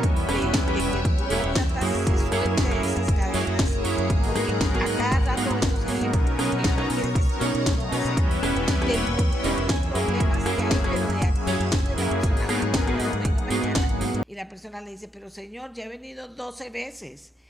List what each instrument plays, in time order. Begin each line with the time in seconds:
0.03 fingered electric bass E2, analog synth pad G3 B3 C#4 E4 B4, string machine C#5 G5 E6, kick, closed hi-hat
0.16 open hi-hat
0.29 fingered electric bass E1, clean electric guitar C#4 E4 G4 B4, cross-stick, open hi-hat
0.41 fingered electric bass E1, analog synth pad G3 B3 C#4 E4 B4, closed hi-hat
0.54 fingered electric bass E2, muted clean electric guitar stroke, kick, snare, closed hi-hat
0.68 clean electric guitar C#4 E4 G4 B4, cross-stick, closed hi-hat
0.79 fingered electric bass E1, analog synth pad G3 B3 C#4 E4 B4, open hi-hat
0.93 fingered electric bass E1, closed hi-hat
1.05 fingered electric bass E2, muted clean electric guitar stroke, kick, closed hi-hat
1.18 analog synth pad G3 B3 C#4 E4 B4, closed hi-hat
1.30 fingered electric bass E1, clean electric guitar C#4 E4 G4 C#5, open hi-hat
1.44 fingered electric bass E1, closed hi-hat
1.55 fingered electric bass E2, kick, snare, closed hi-hat
1.68 analog synth pad F#3 A#3 C#4 E4 G#4, closed hi-hat
1.81 fingered electric bass F#2, clean electric guitar E4 F#4 G#4 A#4, string machine A#4 G#5, open hi-hat
1.95 fingered electric bass F#2, closed hi-hat
2.06 fingered electric bass F#1, analog synth pad F#3 A#3 C#4 E4 G#4, kick, closed hi-hat
2.20 closed hi-hat
2.32 fingered electric bass F#2, clean electric guitar E4 F#4 G#4 C#5, cross-stick, open hi-hat
2.45 fingered electric bass F#2, analog synth pad F#3 A#3 C#4 E4 G#4, closed hi-hat
2.57 fingered electric bass F#1, muted clean electric guitar stroke, kick, snare, closed hi-hat
2.71 clean electric guitar E4 F#4 G#4 A#4, cross-stick, closed hi-hat
2.83 fingered electric bass F#2, analog synth pad F#3 A#3 C#4 E4 G#4, open hi-hat
2.96 fingered electric bass F#2, closed hi-hat
3.08 fingered electric bass F#1, muted clean electric guitar stroke, kick, closed hi-hat
3.21 analog synth pad F#3 A#3 C#4 E4 G#4, closed hi-hat
3.34 fingered electric bass F#2, clean electric guitar E4 F#4 G#4 C#5, open hi-hat
3.47 fingered electric bass F#2, closed hi-hat
3.59 fingered electric bass F#1, kick, snare, closed hi-hat
3.72 analog synth pad F#3 A#3 C#4 E4 G#4, closed hi-hat
3.84 fingered electric bass F#2, clean electric guitar E4 F#4 G#4 C#5, open hi-hat
3.98 fingered electric bass F#2, closed hi-hat
4.09 fingered electric bass G#1, analog synth pad F#3 A#3 B3 D#4 G#4, string machine F#5, kick, closed hi-hat
4.24 open hi-hat
4.35 fingered electric bass G#2, clean electric guitar B3 F#4 G#4 A#4, cross-stick, open hi-hat
4.48 fingered electric bass G#2, analog synth pad F#3 B3 D#4 G#4 A#4, closed hi-hat
4.61 fingered electric bass G#1, muted clean electric guitar stroke, kick, snare, closed hi-hat
4.74 clean electric guitar B3 F#4 G#4 A#4, cross-stick, closed hi-hat
4.86 fingered electric bass G#2, analog synth pad F#3 A#3 B3 D#4 G#4, open hi-hat
4.99 fingered electric bass G#2, closed hi-hat
5.12 fingered electric bass G#1, kick, closed hi-hat
5.25 analog synth pad F#3 A#3 B3 D#4 G#4, closed hi-hat
5.37 fingered electric bass G#2, analog synth pad F#3 A#3 B3 D#4 G#4, clean electric guitar B3 F#4 G#4 A#4, open hi-hat
5.50 fingered electric bass G#2, closed hi-hat
5.62 fingered electric bass G#1, kick, snare, closed hi-hat
5.76 analog synth pad F#3 A#3 B3 D#4 G#4, closed hi-hat
5.88 fingered electric bass G#2, clean electric guitar B3 F#4 G#4 C#5, open hi-hat
6.01 fingered electric bass G#2, analog synth pad F#3 A#3 B3 D#4 A#4, closed hi-hat
6.13 fingered electric bass B1, analog synth pad F#3 B3 C#4 D#4 A#4, string machine C#5 A#5 D#6, kick, closed hi-hat
6.27 closed hi-hat
6.39 fingered electric bass B2, clean electric guitar C#4 D#4 A#4 B4, cross-stick, open hi-hat
6.52 fingered electric bass B2, analog synth pad F#3 B3 C#4 D#4 A#5, closed hi-hat
6.64 fingered electric bass B1, kick, snare, closed hi-hat
6.78 clean electric guitar C#4 D#4 A#4 B4, cross-stick, closed hi-hat
6.90 fingered electric bass B2, analog synth pad F#3 B3 C#4 D#4 A#4, open hi-hat
7.04 fingered electric bass B2, closed hi-hat
7.15 fingered electric bass B1, kick, closed hi-hat
7.29 analog synth pad F#3 B3 C#4 D#4 A#4, closed hi-hat
7.40 fingered electric bass B2, clean electric guitar C#4 D#4 A#4 C#5, open hi-hat
7.55 fingered electric bass B2, closed hi-hat
7.66 fingered electric bass B1, kick, snare, closed hi-hat
7.79 analog synth pad F#3 B3 C#4 D#4 A#5, closed hi-hat
7.91 fingered electric bass B2, clean electric guitar C#4 D#4 A#4 B4, open hi-hat
8.05 fingered electric bass B2, closed hi-hat
8.17 fingered electric bass E2, analog synth pad G3 B3 C#4 E4 B4, string machine C#5 G5 E6, kick, closed hi-hat
8.31 open hi-hat
8.42 fingered electric bass E1, clean electric guitar C#4 E4 G4 B4, cross-stick, open hi-hat
8.55 fingered electric bass E1, analog synth pad G3 B3 C#4 E4 B4, closed hi-hat
8.68 fingered electric bass E2, kick, snare, closed hi-hat
8.81 clean electric guitar C#4 E4 G4 B4, cross-stick, closed hi-hat
8.93 fingered electric bass E1, analog synth pad G3 B3 C#4 E4 B4, open hi-hat
9.07 fingered electric bass E1, closed hi-hat
9.19 fingered electric bass E2, muted clean electric guitar stroke, kick, closed hi-hat
9.32 analog synth pad G3 B3 C#4 E4 B4, closed hi-hat
9.44 fingered electric bass E1, clean electric guitar C#4 E4 G4 A#4, open hi-hat
9.57 fingered electric bass E1, closed hi-hat
9.69 fingered electric bass E2, clean electric guitar G#5, kick, snare, closed hi-hat
9.82 analog synth pad F#3 A#3 C#4 E4 G#4, closed hi-hat
9.94 fingered electric bass F#2, clean electric guitar E4 F#4 G#4 A#4, string machine G#5 E6, open hi-hat
10.08 fingered electric bass F#2, closed hi-hat
10.19 fingered electric bass F#1, analog synth pad F#3 A#3 C#4 E4 G#4, kick, closed hi-hat
10.34 closed hi-hat
10.45 fingered electric bass F#2, clean electric guitar E4 F#4 G#4 A#4, cross-stick, open hi-hat
10.58 fingered electric bass F#2, analog synth pad F#3 A#3 C#4 E4 G#4, closed hi-hat
10.71 fingered electric bass F#1, muted clean electric guitar stroke, kick, snare, closed hi-hat
10.84 clean electric guitar E4 F#4 G#4 C#5, cross-stick, closed hi-hat
10.96 fingered electric bass F#2, analog synth pad F#3 A#3 C#4 E4 G#4, open hi-hat
11.09 fingered electric bass F#2, closed hi-hat
11.22 fingered electric bass F#1, muted clean electric guitar stroke, kick, closed hi-hat
11.34 analog synth pad F#3 A#3 C#4 E4 G#4, closed hi-hat
11.47 fingered electric bass F#2, clean electric guitar E4 F#4 G#4 C#5, open hi-hat
11.60 fingered electric bass F#2, closed hi-hat
11.72 fingered electric bass F#1, kick, snare, closed hi-hat
11.85 analog synth pad F#3 A#3 C#4 E4 G#4, closed hi-hat
11.98 fingered electric bass F#2, clean electric guitar E4 F#4 G#4 A#4, open hi-hat
12.11 fingered electric bass F#2, closed hi-hat
12.23 fingered electric bass G#1, analog synth pad F#3 A#3 B3 D#4 G#4, string machine F#5, kick, closed hi-hat
12.37 open hi-hat
12.49 fingered electric bass G#2, clean electric guitar B3 F#4 G#4 A#4, cross-stick, open hi-hat
12.61 fingered electric bass G#2, analog synth pad F#3 B3 D#4 G#4 A#4, closed hi-hat
12.74 fingered electric bass G#1, muted clean electric guitar stroke, kick, snare, closed hi-hat
12.87 clean electric guitar B3 F#4 G#4 B4, cross-stick, closed hi-hat
12.98 fingered electric bass G#2, analog synth pad F#3 A#3 B3 D#4 G#4, open hi-hat
13.13 fingered electric bass G#2, closed hi-hat
13.25 fingered electric bass G#1, muted clean electric guitar stroke, kick, closed hi-hat
13.37 analog synth pad F#3 A#3 B3 D#4 G#4, closed hi-hat
13.50 fingered electric bass G#2, analog synth pad F#3 A#3 B3 D#4 G#4, clean electric guitar B3 F#4 G#4 B4, open hi-hat
13.64 fingered electric bass G#2, closed hi-hat
13.75 fingered electric bass G#1, clean electric guitar F#5, kick, snare, closed hi-hat
13.88 analog synth pad F#3 A#3 B3 D#4 G#4, closed hi-hat
14.01 fingered electric bass G#2, clean electric guitar B3 F#4 G#4 B4, open hi-hat
14.14 fingered electric bass G#2, analog synth pad F#3 A#3 B3 D#4 A#4, closed hi-hat